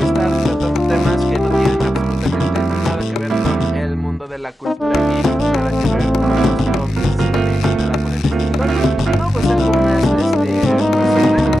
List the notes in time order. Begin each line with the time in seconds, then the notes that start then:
Already playing: D2
0.00 G3 A#3 C4 C#4 E4, high bongo, high conga, short guiro
0.15 F3 G3 C4 E4, high bongo, high conga, long guiro
0.30 F3 G3 C4 E4, high conga
0.45 A3 D4, high bongo, high conga, short guiro
0.60 D2, high bongo, high conga, short guiro
0.75 D4 F4, high bongo, high conga, long guiro
0.90 F3 G3 C4 E4, high bongo, high conga
1.05 C2 F3 G3 C4 D4 F4 E5, high bongo, low bongo, high conga, short guiro
1.20 high bongo, short guiro
1.35 E4 G4, high bongo, high conga, long guiro
1.50 G3 A#3 C#4 E4 G4, high conga
1.65 high bongo, high conga, short guiro
1.80 C2 G3 A#3 C#4 E4, high bongo, high conga, short guiro
1.95 G3 A#3 C#4 E4, high bongo, high conga, long guiro
2.11 high bongo, high conga
2.25 F2, high bongo, low bongo, high conga, short guiro
2.32 G3 A#3 C#4 E4
2.40 G3 A#3 C#4 E4, high bongo, high conga, short guiro
2.55 G3 A3 C4 E4, high bongo, high conga, long guiro
2.70 G3 A3 C4 E4, high conga
2.85 high bongo, high conga, short guiro
2.99 A2, high bongo, high conga, short guiro
3.16 high bongo, high conga, long guiro
3.30 G3 A3 C4 E4, high bongo, high conga
3.44 E2 G3 A3 C4 E4, high bongo, low bongo, high conga, short guiro
3.60 high bongo, high conga, short guiro
4.65 C4 D#4
4.80 A3 D4
4.94 D2 F3 A3 C4 E4, high bongo, high conga, long guiro
5.10 high conga
5.24 F3 A3 C4 E4, high bongo, high conga, short guiro
5.39 A1 A#3 D4, high bongo, high conga, short guiro
5.54 A3 C4, high bongo, high conga, long guiro
5.69 A3 C4, high bongo, high conga
5.84 A1 F3 A3, high bongo, low bongo, high conga, short guiro
5.92 F3 A3 C4 E4
5.99 A3 C4, high bongo, high conga, short guiro
6.14 high bongo, high conga, long guiro
6.21 G3 B3 C4 E4
6.29 G3 B3 C4 E4, high conga
6.36 G3 B3 C4 E4
6.44 high bongo, high conga, short guiro
6.59 G#1, high bongo, high conga, short guiro
6.66 G3 B3 C4 E4
6.74 high bongo, high conga, low conga, long guiro
6.89 high bongo, high conga
6.96 F#3 A#3 C4 F4
7.04 G1, high bongo, low bongo, high conga, short guiro
7.18 F#3 A#3 C4 F4, high bongo, high conga, short guiro
7.34 A3 A#3 C4 F4, high bongo, high conga, long guiro
7.49 high conga
7.63 A3 A#3 C4 F4, high bongo, high conga, short guiro
7.79 D2, high bongo, high conga, short guiro
7.93 high bongo, high conga, long guiro
8.09 high bongo, high conga
8.23 D2, high bongo, low bongo, high conga, short guiro
8.31 A3 A#3 C4 F4
8.39 high bongo, short guiro
8.54 high bongo, high conga, long guiro
8.61 A3 C4 E4 F4
8.68 A3 C4 E4 F4, high conga
8.75 A3 C4 E4 G4
8.84 high bongo, high conga, short guiro
8.98 G1, high bongo, high conga, short guiro
9.06 A3 C4 E4 F4
9.13 high bongo, high conga, low conga, long guiro
9.28 high bongo, high conga, low conga
9.35 A3 B3 D4 F4
9.43 C2 D4 F4, high bongo, low bongo, high conga, short guiro
9.58 A3 B3 C4 D4 E4 F4, high bongo, high conga, short guiro
9.73 G3 A3 D4 E4, high bongo, high conga, long guiro
9.88 high conga
10.03 G3 A3 D4 G4, high bongo, high conga, short guiro
10.18 G2 C4 E4, high bongo, high conga, short guiro
10.33 A3 D4, high bongo, high conga, long guiro
10.44 A3 C#4
10.48 A#3 D4, high bongo, high conga
10.63 G#2 A3 C4, high bongo, low bongo, high conga, short guiro
10.70 G3 A3 D4 E4
10.78 B3 D#4, high bongo, short guiro
10.93 high bongo, high conga, long guiro
11.00 F#3 A#3 B3 D#4
11.08 F#3 A#3 B3 D#4, high conga
11.15 F#3 A#3 B3 D#4
11.23 high bongo, high conga, short guiro
11.37 C#2, high bongo, high conga, short guiro
11.46 F#3 A#3 B3 D#4
11.53 high bongo, high conga, low conga, long guiro